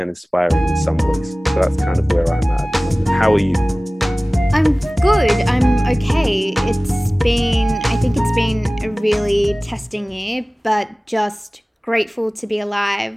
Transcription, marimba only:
0.50 F#3 C#4 D#4 A#4
0.99 F#3 C#4 D#4 A#4
1.46 F#3 C#4 D#4 A#4
2.74 F#3 C#4 D#4 A#4
3.06 F#3 C#4 F4 A#4
3.54 F#3 C#4 F4 A#4
4.01 F#3 C#4 F4 A#4
5.29 F#3 C#4 F4 A#4
5.61 F#3 C#4 D#4 G#4
6.09 F#3 C#4 D#4 G#4
6.57 F#3 C#4 D#4 G#4
7.84 F3 A#3 C#4 G#4
8.16 F3 A#3 C#4 G#4
8.65 F3 A#3 C#4 G#4
9.12 F3 A#3 C#4 G#4
10.40 F3 A#3 C#4 G#4

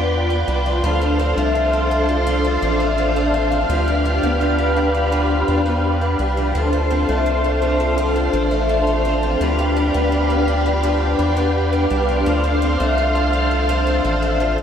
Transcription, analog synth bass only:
Already playing: E2
0.48 C2
0.83 D2
1.37 C2
2.62 A1
3.69 D2
4.23 D2
5.48 E2
6.19 C2
6.55 D2
7.09 C2
8.33 A1
9.40 D2
9.95 D2
11.19 E2
11.91 C2
12.26 D2
12.80 C2
14.05 A1

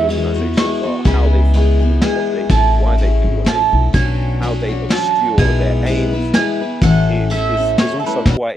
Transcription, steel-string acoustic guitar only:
Already playing: E3 B3 E4 F#4
0.09 G#3 B3 E4 F#4
0.36 B3 E4 F#4
0.57 G#3 B3 E4 F#4
0.83 B3 E4 F#4
1.05 C#3 G#3 B3 E4 G#4
1.54 G#3 B3 E4 G#4
1.80 B3 E4 G#4
2.02 G#3 B3 E4 G#4
2.50 A3 C#4 E4
2.97 A3 C#4 E4 G#4
3.45 A3 C#4 E4
3.93 B2 F#3 C#4 D4 F#4
4.42 F#3 C#4 D4 F#4
4.68 C#4 D4 F#4
4.89 F#3 C#4 D4 F#4
5.38 B2 G#3 B3 E4 B4
5.86 G#3 B3 E4 B4
6.13 B3 E4 B4
6.35 G#3 B3 E4 B4
6.61 B3 E4 B4
6.83 A2 E3 A3 C#4 E4 A4
7.30 A3 C#4 E4 A4
7.57 A3 C#4 E4 A4
7.78 A3 C#4 E4 A4
8.04 A3 C#4 E4 A4
8.26 B2 F#3 D4 F#4 B4

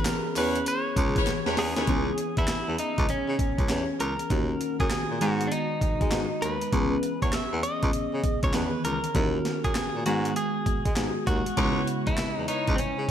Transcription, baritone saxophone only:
0.36 E2
0.96 C#2
1.46 E2
1.57 E2
1.76 D#2
1.88 C#2
2.37 E2
2.68 E2
2.98 C#2
3.09 C#3
3.28 C#3
3.58 C#2
3.69 E2
4.00 C#2
4.30 D#2
4.80 F#2
5.10 A#2
5.21 G#2
5.81 G#3
6.01 G#3
6.12 G#2
6.43 D#2
6.73 C#2
7.22 E2
7.52 E2
7.83 C#2
7.94 C#3
8.13 C#3
8.43 C#2
8.54 E2
8.85 C#2
9.15 D#2
9.64 F#2
9.95 A#2
10.06 G#2
10.66 G#3
10.86 G#3
10.96 G#2
11.27 D#2
11.57 C#2
12.07 E2
12.37 E2
12.68 C#2
12.79 C#3
12.98 C#3

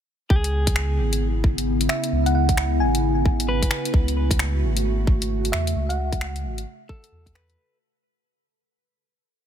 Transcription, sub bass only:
0.30 C#2
0.98 G#1
2.12 C#2
2.80 G#1
3.94 C#2
4.62 G#1
5.53 E2
5.76 C#2
6.44 G#1
7.12 E2

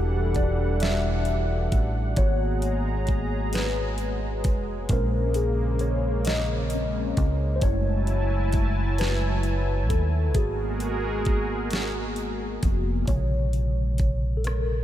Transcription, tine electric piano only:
Already playing: G3 D4 F#4 G4 A4
0.36 D5
0.82 G3 D4 F#4 E5
2.18 A#3 B3 F#4 C#5
3.54 B4
4.91 G#3 C#4 A#4 C5
5.36 G#4
5.81 C#5
6.27 D#5
6.73 G#3 C4 C#4
7.56 C5
7.63 G#3 A3 E4 C#5
8.99 B4
9.89 A4
10.35 A#3 B3 F#4 G#4
12.63 A#3 B3 F#4
13.08 C3 C#3 G#3 C#5
14.37 A4
14.45 A#4

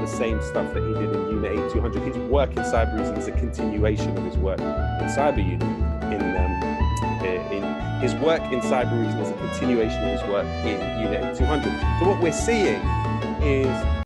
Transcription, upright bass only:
0.30 D2
0.74 A1
1.31 E2
1.74 B1
2.33 E2
2.77 B1
3.34 D2
3.77 A1
4.35 D2
4.78 A1
5.36 A1
5.79 E2
6.36 D2
6.79 A1
7.37 D2
7.80 A1
8.37 D2
8.80 A1
9.38 E2
9.82 B1
10.40 E2
10.82 B1
11.39 D2
11.83 A1
12.40 D2
12.83 A1
13.41 A1
13.83 E2

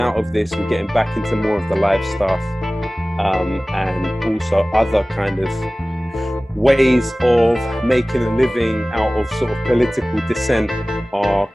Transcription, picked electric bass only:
0.16 E2
0.52 E2
0.88 A1
1.57 E2
1.93 C2
2.28 A1
2.98 E2
3.33 C2
3.69 A1
4.39 E2
4.73 C2
5.10 A1
5.79 E2
6.15 C2
6.49 A1
7.20 E2
7.56 C2
7.90 A1
8.60 E2
8.96 C2
9.31 A1
10.02 E2
10.37 C2
10.72 A1
10.89 A1
11.25 A1

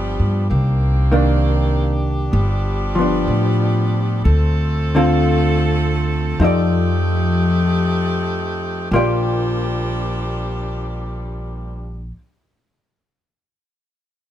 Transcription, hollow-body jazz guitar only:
Already playing: F3 B3 D4
1.12 D#3 A#3 D4
2.95 F3 B3
3.01 D4
4.95 D3 C4 F4 A4
6.40 F3 D#4 A4
6.44 D5
8.93 A#3 F4 G4 D5

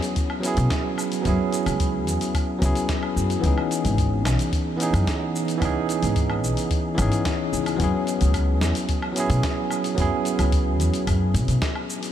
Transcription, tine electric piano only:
Already playing: F#3 B3 C#4 E4 G#4
0.40 F#3 B3 C#4
0.46 E4 G#4
1.22 F#3 B3 C#4
1.27 E4 G#4
2.58 F#3 B3 C#4
2.64 E4 G#4
3.40 E3 B3 C#4
3.45 D#4 G#4
4.76 E3 B3 C#4
4.81 D#4 G#4
5.58 E3 B3 C#4
5.63 D#4 G#4
6.95 E3 B3 C#4
7.00 D#4 G#4
7.76 F#3 B3 C#4
7.82 E4 G#4
9.13 F#3 B3 C#4
9.18 E4 G#4
9.95 F#3 B3 C#4
10.00 E4 G#4

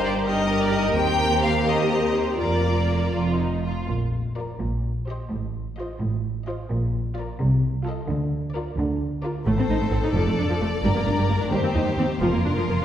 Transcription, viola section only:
Already playing: C5
0.27 A#4
0.96 G4
2.40 F4
4.36 F4
5.08 G4
5.78 F4
6.48 F4
7.17 F4
7.86 F4
8.55 F4
9.24 F4
9.46 A3
9.59 C4
9.70 D#4
9.80 A3
9.92 C4
10.03 D#4
10.15 F3
10.26 A3
10.38 D4
10.49 F3
10.61 A3
10.84 G3
10.95 A#3
11.06 D4
11.18 G3
11.29 A#3
11.41 D4
11.52 G3
11.63 C4
11.74 D#4
11.85 G3
11.98 C4
12.21 F3
12.33 A#3
12.45 D4
12.57 F3
12.69 A#3

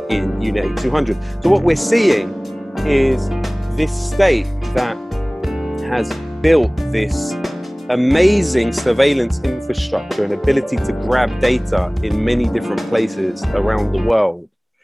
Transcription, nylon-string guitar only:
0.11 G3 G4
0.63 F3 F4
1.44 D4 D5
1.97 F3 F4
2.77 G3 G4
3.31 F3 F4
4.11 D4 D5
4.61 F3 F4
5.43 A3 A4
5.97 F3 F4
6.77 D4 D5
7.30 F3 F4
8.11 A3 A4
8.63 F3 F4
9.44 D4 D5
9.97 F3 F4
10.77 G3 G4
11.30 F3 F4
12.10 D4 D5
12.64 F3 F4
13.43 G3 G4
13.97 F3 F4

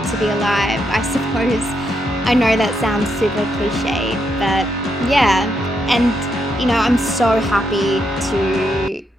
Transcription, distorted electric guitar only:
0.04 F#2 C#3 F#3
0.40 F#2 C#3 F#3
0.58 F#3
0.62 C#3
0.77 F#2 C#3 F#3
0.95 F#3
0.99 C#3
1.14 F#2 C#3 F#3
1.50 F#2 C#3 F#3
1.87 F#2 C#3 F#3
2.05 C#3 F#3
2.24 F#2 C#3 F#3
2.44 C#3 F#3
2.61 F#2 C#3 F#3
2.98 F#2 C#3 F#3
3.36 F#2 C#3 F#3
3.54 F#3
3.58 C#3
3.72 F#2 C#3
3.77 F#3
3.90 C#3 F#3
4.08 F#2 C#3
4.12 F#3
4.46 F#2 C#3 F#3
4.83 F#2 C#3
4.87 F#3
5.01 F#3
5.05 C#3
5.20 F#2 C#3
5.24 F#3
5.38 F#3
5.42 C#3
5.56 F#2 C#3
5.61 F#3
5.92 F#2 C#3 F#3
6.31 F#2 C#3
6.36 F#3
6.50 C#3 F#3
6.67 F#2 C#3
6.72 F#3
6.87 F#3
6.91 C#3
7.05 F#2 C#3 F#3
7.43 F#2 C#3 F#3
7.80 F#2 C#3 F#3
7.99 F#3
8.03 C#3
8.19 F#2 C#3 F#3
8.36 F#3
8.40 C#3
8.55 F#2 C#3
8.60 F#3

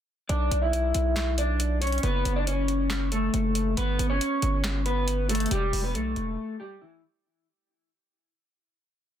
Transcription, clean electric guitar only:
0.29 D4 D5
0.62 E4 E5
1.38 D4 D5
1.81 C#4 C#5
2.04 B3 B4
2.36 D4 D5
2.47 C#4 C#5
3.12 A3 A4
3.77 B3 B4
4.10 C#4 C#5
4.86 B3 B4
5.29 A3 A4
5.51 G3 G4
5.84 B3 B4
5.94 A3 A4
6.60 G3 G4
6.81 E3 E4

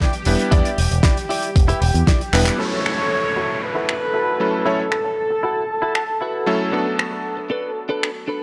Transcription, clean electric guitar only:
0.00 E4 G4 D5
0.25 muted clean electric guitar stroke
0.51 E4 G4 D5
1.03 E4 G4 D5
1.29 E4 G4 D5
1.68 E4 G4 B4
1.82 G5
1.94 muted clean electric guitar stroke
2.07 E4 G4 D5
2.33 muted clean electric guitar stroke
2.59 E4 F#4 A4
2.84 muted clean electric guitar stroke
2.97 muted clean electric guitar stroke
3.23 muted clean electric guitar stroke
3.36 E4 F#4 A4
3.75 E4 F#4 B4
4.14 E4 F#4 A4
4.65 E4 F#4 A4
4.91 muted clean electric guitar stroke
5.04 muted clean electric guitar stroke
5.30 muted clean electric guitar stroke
5.43 E4 F#4 A4
5.82 E4 F#4 A4
5.96 A5
6.21 E4 F#4 B4 F#5
6.47 C#5
6.72 D4 A4 B4
6.98 muted clean electric guitar stroke
7.11 muted clean electric guitar stroke
7.37 muted clean electric guitar stroke
7.50 D4 A4 B4
7.89 D4 A4 B4
8.27 D4 A4 B4

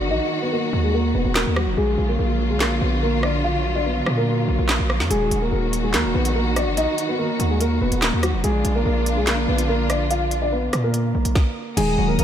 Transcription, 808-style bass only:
0.00 F#1
0.11 A#1
0.73 D#2
1.15 D#1
1.25 D#1
1.46 D#2
1.67 F1
1.77 A#1
1.98 A#1
2.19 A#1
2.50 B1
2.66 A#1
2.81 A#1
4.06 A#2
4.48 A#1
4.58 A#1
4.79 A#1
5.00 F2
5.11 D#1
5.31 D#1
5.52 D#1
5.94 D#2
6.04 D#1
6.15 A#1
6.67 F#1
6.77 A#1
7.40 D#2
7.81 D#1
7.92 D#1
8.13 D#2
8.33 F1
8.44 A#1
8.65 A#1
8.86 A#1
9.17 B1
9.32 A#1
9.48 A#1
10.73 A#2
11.15 A#1
11.25 A#1
11.77 D#1
11.98 D#1
12.19 D#1

